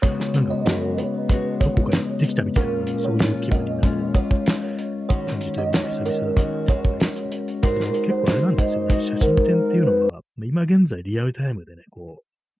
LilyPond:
<<
  \new Staff \with { instrumentName = "Kalimba" } { \time 4/4 \key des \mixolydian \tempo 4 = 95 des''8 r16 ees''16 des''8 ces''16 r8. des''16 r4 r16 | bes'8 r16 des''8 r16 ees''16 r8. des''8. r8. | des''8 r16 ees''16 des''8 bes'16 r8. des''16 r4 r16 | bes'8 r16 c''8 r16 ees''16 r8. c''8. r8. | }
  \new Staff \with { instrumentName = "Soft synth lead" } { \time 4/4 \key des \mixolydian r1 | r1 | r1 | r2 r8 bes'4 ces''8 | }
  \new Staff \with { instrumentName = "Clean electric guitar" } { \time 4/4 \key des \mixolydian <des aes ces' ges'>4 <des aes ces' ges'>4 <des aes ces' ges'>2 | <bes, aes des' f'>4 <bes, aes des' f'>4 <bes, aes des' f'>8 <aes des' f'>4. | <ees aes des' ges'>4 <ees aes des' ges'>4 <ees aes des' ges'>8 <aes des' ges'>4. | <aes ees' ges' c''>4 <aes ees' ges' c''>4 <aes ees' ges'>2 | }
  \new DrumStaff \with { instrumentName = "Drums" } \drummode { \time 4/4 <hh bd>16 sn16 hh8 <hh sn>8 hh8 <hh bd>8 <hh bd>16 bd16 <hh sn>8 hh8 | <hh bd>8 hh8 <hh sn>8 <hh bd>8 <hh bd>8 <hh bd>16 bd16 <hh sn>8 hh8 | <hh bd>16 sn16 hh8 <hh sn>8 hh8 <hh bd>8 <hh bd>16 bd16 <hh sn>16 hh16 hh16 hh16 | <hh bd>16 sn16 hh8 <hh sn>8 <hh bd>8 <hh bd>8 <hh bd>16 bd16 r4 | }
>>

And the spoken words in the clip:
なんかこう、ね、どこか行ってきたみたいな、なんかそういう気分になるような展示というものは久々だったなっていうのがありますね。まあでも結構あれなんですよね。写真展っていうのは、今現在リアルタイムでね、こう、